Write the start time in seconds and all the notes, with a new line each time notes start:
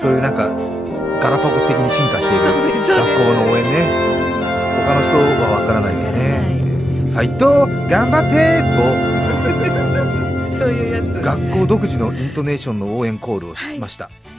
Already playing: F2 C3 A3 C4 F4 F5
0.26 C3
0.89 D#2 D#3 G3 G4 A#4
1.86 D5
2.20 D#3 G3 G4 A#4
2.88 G2 D#3 G3 G4 A#4
3.44 C5
3.61 F2 C3 A3 C4 F4 C5
3.70 F2
3.79 F2
3.89 F2
3.98 F2
4.08 F2
4.17 F2
4.27 F2
4.37 F2 F5
4.41 C3 A3 C4 F4
4.46 F2
4.57 F2
4.66 F2
4.77 F2
4.86 F2
4.96 F2
5.06 F2
5.17 F2
5.27 F2
5.38 F2
5.48 F2
5.59 F2
5.69 F2
5.80 F2
5.92 F2
6.03 F2
6.14 F2
6.25 F2
6.37 F2
6.49 F2
6.61 F2
6.74 F2
6.86 F2
6.99 F2
7.19 F2 C3 A3 C4 F4 F5
7.27 F2
7.34 F2
7.42 F2
7.49 F2
7.56 F2
7.64 F2
7.71 F2
7.79 F2
7.86 F2
7.93 F2
8.01 F2
8.08 F2
8.15 F2
8.22 F2
8.30 F2
8.37 F2
8.44 F2
8.52 F2
8.59 F2
8.66 F2
8.73 F2
8.81 F2
8.88 F2
8.95 F2
9.03 F2
9.10 F2
9.17 F2
9.24 F2
9.31 F2
9.39 F2
9.47 F2
9.55 F2
9.62 F2
9.70 F2
9.77 F2
9.85 F2
9.92 F2
9.99 F2
10.07 F2
10.14 F2
10.22 F2
10.29 F2
10.37 F2
10.44 F2
10.52 F2
10.60 F2
10.67 F2
10.74 F2
10.81 F2
10.88 F2
10.95 F2
11.02 F2
11.10 F2
11.17 F2
11.24 F2
11.32 F2
11.39 F2
11.46 F2
11.53 F2
11.61 F2
11.68 F2
11.75 F2
11.83 F2
11.90 F2
11.96 F2
12.04 F2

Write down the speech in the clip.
そういうなんかガラパゴス的に進化している学校の応援ね。うん。他の人はわからないよねファイト頑張ってと。そういうやつ。学校独自のイントネーションの応援コールをしました、